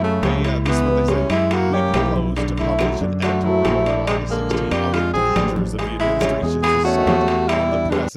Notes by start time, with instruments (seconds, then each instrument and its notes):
Already playing: fingered electric bass F#2
0.01 trombone C#3, grand piano A3 A4, tenor saxophone A3, high conga
0.22 fingered electric bass C#2, high bongo, low bongo, high conga, high timbale, low timbale
0.44 grand piano E4 E5, high bongo, high conga, high timbale
0.66 trombone E3, tenor saxophone B3, high bongo, high conga, high timbale, claves
0.87 grand piano B3 B4, high bongo, high conga
1.08 trombone E3, grand piano G3 G4, tenor saxophone C#4, high bongo, high conga, high timbale, low timbale
1.30 fingered electric bass F#2, trombone G#3, grand piano E4 E5, tenor saxophone E4, high timbale, claves
1.51 trombone A#3, tenor saxophone F#4, high bongo, high conga, high timbale
1.73 trombone A#3, grand piano C#4 C#5, tenor saxophone G4, high bongo, high conga
1.93 fingered electric bass B1, grand piano E4 E5, high bongo, low bongo, high conga, high timbale, low timbale, claves
2.16 high bongo, high conga
2.36 grand piano D3 D4, high bongo, high timbale
2.57 trombone A3, tenor saxophone E4, high bongo, high conga, high timbale
2.79 grand piano F#3 F#4, high bongo, high conga, high timbale, low timbale, claves
3.01 fingered electric bass F#2, grand piano D3 D4, high bongo, high conga
3.22 trombone A3, tenor saxophone F#4, high bongo, high conga, high timbale, claves
3.43 grand piano F#3 F#4, trombone A3, tenor saxophone E4, high conga
3.65 fingered electric bass A#1, high bongo, low bongo, high conga, high timbale, low timbale
3.86 grand piano D4 D5, high bongo, high conga, high timbale
4.07 trombone C3, tenor saxophone G#3, high bongo, high conga, high timbale, claves
4.28 trombone D3, grand piano G#3 G#4, tenor saxophone A#3, high bongo, high conga
4.50 grand piano F3 F4, high bongo, high conga, high timbale, low timbale
4.71 fingered electric bass F2, trombone A#3, grand piano D4 D5, tenor saxophone G4, high timbale, claves
4.93 trombone G#3, tenor saxophone F4, high bongo, high conga, high timbale
5.14 fingered electric bass A#1, grand piano G#3 G#4, trombone C4, tenor saxophone G#4, high bongo, high conga
5.36 fingered electric bass A1, grand piano D4 D5, high bongo, low bongo, high conga, high timbale, low timbale, claves
5.56 high bongo, high conga
5.78 grand piano G#3 G#4, high bongo, high conga, high timbale
5.99 trombone G#3, tenor saxophone E4, high bongo, high conga, high timbale
6.21 grand piano C#4 C#5, high bongo, high conga, high timbale, low timbale, claves
6.42 fingered electric bass E2, grand piano G#3 G#4, high bongo, high conga
6.62 trombone B3, tenor saxophone G#4, high bongo, high conga, high timbale, claves
6.84 trombone A3, grand piano C#4 C#5, tenor saxophone F#4, high conga
7.06 fingered electric bass E2, high bongo, low bongo, high conga, high timbale, low timbale
7.28 grand piano G4 G5, high bongo, high conga, high timbale
7.47 trombone G3, tenor saxophone E4, high bongo, high conga, high timbale, claves
7.71 grand piano D4 D5, high bongo, high conga
7.90 trombone G3, grand piano B3 B4, tenor saxophone D4, high bongo, high conga, high timbale, low timbale